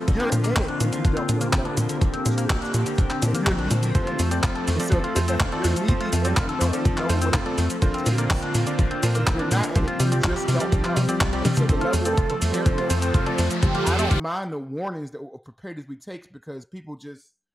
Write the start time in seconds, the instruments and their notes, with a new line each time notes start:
Already playing: analog synth pad C4
0.08 analog synth bass A#1, analog synth pad D3 A#3 F4, clean electric guitar D3, kick, closed hi-hat, cabasa
0.20 clean electric guitar C4, closed hi-hat
0.32 analog synth bass A#2, clean electric guitar F3, closed hi-hat, cabasa
0.44 clean electric guitar A#3, closed hi-hat, cabasa
0.56 analog synth bass A#1, clean electric guitar C4, kick, clap, closed hi-hat, cabasa
0.68 clean electric guitar D4, closed hi-hat
0.80 analog synth bass A#2, clean electric guitar F3, closed hi-hat, cabasa
0.93 clean electric guitar D3, closed hi-hat, cabasa
1.05 analog synth bass A#1, clean electric guitar D3, kick, closed hi-hat, cabasa
1.17 clean electric guitar C4, closed hi-hat
1.29 analog synth bass A#2, clean electric guitar F3, closed hi-hat, cabasa
1.41 clean electric guitar A#3, closed hi-hat, cabasa
1.53 analog synth bass A#1, clean electric guitar C4, kick, clap, closed hi-hat, cabasa
1.65 clean electric guitar D4, closed hi-hat
1.77 analog synth bass A#2, clean electric guitar F3, closed hi-hat, cabasa
1.89 clean electric guitar D3, closed hi-hat, cabasa
2.01 analog synth bass A#1, clean electric guitar D3, analog synth pad G4, kick, closed hi-hat, cabasa
2.13 clean electric guitar C4, closed hi-hat
2.26 analog synth bass A#2, clean electric guitar F3, closed hi-hat, cabasa
2.38 clean electric guitar A#3, closed hi-hat, cabasa
2.50 analog synth bass A#1, clean electric guitar C4, kick, clap, closed hi-hat
2.62 clean electric guitar D4, closed hi-hat
2.74 analog synth bass A#2, clean electric guitar F3, closed hi-hat, cabasa
2.86 clean electric guitar D3, closed hi-hat, cabasa
2.98 analog synth bass A#1, clean electric guitar D3, kick, closed hi-hat, cabasa
3.10 clean electric guitar C4, clap, closed hi-hat
3.22 analog synth bass A#2, clean electric guitar F3, closed hi-hat, cabasa
3.35 clean electric guitar A#3, closed hi-hat, cabasa
3.47 analog synth bass A#1, clean electric guitar C4, kick, clap, closed hi-hat, cabasa
3.59 clean electric guitar D4, closed hi-hat
3.71 analog synth bass A#2, clean electric guitar F3, closed hi-hat, cabasa
3.83 clean electric guitar D3, closed hi-hat, cabasa
3.95 analog synth bass F1, clean electric guitar F3, analog synth pad F3 A3 A4, electric grand piano C4 F4 A4 C5, kick, closed hi-hat, cabasa
4.07 clean electric guitar F4, closed hi-hat
4.19 analog synth bass F2, clean electric guitar A3, open hi-hat, cabasa
4.31 electric grand piano C4 F4 A4 D5, clean electric guitar C4, closed hi-hat, cabasa
4.43 analog synth bass F1, clean electric guitar F4, kick, clap, closed hi-hat, cabasa
4.55 clean electric guitar A4, closed hi-hat
4.68 analog synth bass F2, clean electric guitar A3, open hi-hat, cabasa
4.80 clean electric guitar F3, electric grand piano C4 F4 A4 D5, closed hi-hat, cabasa
4.92 analog synth bass F1, clean electric guitar F3, kick, closed hi-hat, cabasa
5.04 clean electric guitar F4, closed hi-hat
5.16 analog synth bass F2, clean electric guitar A3, electric grand piano C4 F4 A4 C5, open hi-hat, cabasa
5.28 clean electric guitar C4, closed hi-hat, cabasa
5.40 analog synth bass F1, clean electric guitar F4, kick, clap, closed hi-hat, cabasa
5.52 electric grand piano C4 F4 A4 D5, clean electric guitar A4, closed hi-hat
5.64 analog synth bass F2, clean electric guitar A3, open hi-hat, cabasa
5.76 clean electric guitar F3, closed hi-hat, cabasa
5.88 analog synth bass F1, clean electric guitar F3, electric grand piano C4 F4 A4 C5, kick, closed hi-hat, cabasa
6.01 clean electric guitar F4, closed hi-hat
6.13 analog synth bass F2, clean electric guitar A3, open hi-hat, cabasa
6.25 clean electric guitar C4, electric grand piano C4 F4 A4 D5, closed hi-hat, cabasa
6.37 analog synth bass F1, clean electric guitar F4, kick, clap, closed hi-hat, cabasa
6.49 clean electric guitar A4, closed hi-hat
6.61 analog synth bass F2, clean electric guitar A3, open hi-hat, cabasa
6.73 clean electric guitar F3, electric grand piano C4 F4 A4 D5, closed hi-hat, cabasa
6.85 analog synth bass F1, clean electric guitar F3, kick, closed hi-hat, cabasa
6.97 clean electric guitar F4, clap, closed hi-hat
7.09 analog synth bass F2, clean electric guitar A3, electric grand piano C4 F4 A4 C5, open hi-hat, cabasa
7.22 clean electric guitar C4, closed hi-hat, cabasa
7.34 analog synth bass F1, clean electric guitar F4, kick, clap, closed hi-hat, cabasa
7.46 electric grand piano C4 F4 A4 D5, clean electric guitar A4, closed hi-hat
7.58 analog synth bass F2, clean electric guitar A3, open hi-hat, cabasa
7.70 clean electric guitar F3, closed hi-hat, cabasa
7.82 analog synth bass A#1, analog synth pad D3 A#3 C4 F4, clean electric guitar D3, electric grand piano D4 F4 A#4 C5, kick, closed hi-hat, cabasa
7.94 clean electric guitar C4, closed hi-hat
8.06 analog synth bass A#2, clean electric guitar F3, open hi-hat, cabasa
8.18 clean electric guitar A#3, electric grand piano D4 F4 A#4 D5, closed hi-hat, cabasa
8.30 analog synth bass A#1, clean electric guitar C4, kick, clap, closed hi-hat, cabasa
8.42 clean electric guitar D4, closed hi-hat
8.54 analog synth bass A#2, clean electric guitar F3, open hi-hat, cabasa
8.67 clean electric guitar D3, electric grand piano D4 F4 A#4 D5, closed hi-hat, cabasa
8.79 analog synth bass A#1, clean electric guitar D3, kick, closed hi-hat, cabasa
8.91 clean electric guitar C4, closed hi-hat
9.03 analog synth bass A#2, clean electric guitar F3, electric grand piano D4 F4 A#4 C5, open hi-hat, cabasa
9.15 clean electric guitar A#3, closed hi-hat, cabasa
9.27 analog synth bass A#1, clean electric guitar C4, kick, clap, closed hi-hat, cabasa
9.39 electric grand piano D4 F4 A#4 D5, clean electric guitar D4, closed hi-hat
9.51 analog synth bass A#2, clean electric guitar F3, open hi-hat, cabasa
9.63 clean electric guitar D3, closed hi-hat, cabasa
9.75 analog synth bass C2, clean electric guitar F3, analog synth pad F3 G3 C4 G4, electric grand piano C4 F4 G4 C5, kick, closed hi-hat, cabasa
9.88 clean electric guitar F4, closed hi-hat
10.00 analog synth bass C3, clean electric guitar G3, open hi-hat, cabasa
10.12 clean electric guitar C4, electric grand piano C4 F4 G4 D5, closed hi-hat, cabasa
10.24 analog synth bass C2, clean electric guitar F4, kick, clap, closed hi-hat, cabasa
10.36 clean electric guitar G4, closed hi-hat
10.48 analog synth bass C3, clean electric guitar G3, open hi-hat, cabasa
10.60 clean electric guitar F3, electric grand piano C4 F4 G4 D5, closed hi-hat, cabasa
10.72 analog synth bass C2, clean electric guitar F3, kick, closed hi-hat, cabasa
10.84 clean electric guitar F4, clap, closed hi-hat
10.96 analog synth bass C3, clean electric guitar G3, open hi-hat, cabasa
11.09 electric grand piano C4 F4 G4 D5, clean electric guitar C4, closed hi-hat, cabasa
11.21 analog synth bass C2, clean electric guitar F4, kick, clap, closed hi-hat, cabasa
11.33 electric grand piano C4 F4 G4 D5, clean electric guitar G4, closed hi-hat
11.45 analog synth bass C3, clean electric guitar G3, open hi-hat, high tom, cabasa
11.57 clean electric guitar F3, closed hi-hat, mid tom, cabasa
11.69 analog synth bass F1, clean electric guitar F3, analog synth pad F3 A3 C4 A4, electric grand piano C4 F4 A4 C5, analog polysynth A4, kick, closed hi-hat, mid tom, riser, cabasa
11.81 clean electric guitar F4, closed hi-hat
11.93 analog synth bass F2, clean electric guitar A3, open hi-hat, cabasa
12.05 electric grand piano C4 F4 A4 D5, clean electric guitar C4, analog polysynth A4, closed hi-hat, cabasa
12.17 analog synth bass F1, clean electric guitar F4, kick, closed hi-hat, mid tom, cabasa
12.30 clean electric guitar A4, closed hi-hat
12.42 analog synth bass F2, clean electric guitar A3, analog polysynth C5, open hi-hat, cabasa
12.54 clean electric guitar F3, electric grand piano C4 F4 A4 D5, closed hi-hat, cabasa
12.66 analog synth bass F1, clean electric guitar F3, kick, closed hi-hat, mid tom, cabasa
12.78 clean electric guitar F4, closed hi-hat
12.90 analog synth bass F2, clean electric guitar A3, electric grand piano C4 F4 A4 C5, open hi-hat, cabasa
13.02 clean electric guitar C4, closed hi-hat, cabasa
13.14 analog synth bass F1, clean electric guitar F4, kick, closed hi-hat, mid tom, cabasa
13.26 electric grand piano C4 F4 A4 D5, clean electric guitar A4, closed hi-hat
13.38 analog synth bass F2, clean electric guitar A3, open hi-hat, cabasa
13.51 clean electric guitar F3, closed hi-hat, cabasa
13.63 analog synth bass F1, clean electric guitar F3, electric grand piano C4 F4 A4 C5, analog polysynth G4, kick, closed hi-hat, mid tom, cabasa
13.75 clean electric guitar F4, closed hi-hat
13.87 analog synth bass F2, clean electric guitar A3, open hi-hat, cabasa
13.99 electric grand piano C4 F4 A4 D5, clean electric guitar C4, analog polysynth G4, closed hi-hat, cabasa
14.11 analog synth bass F1, clean electric guitar F4, kick, closed hi-hat, mid tom, cabasa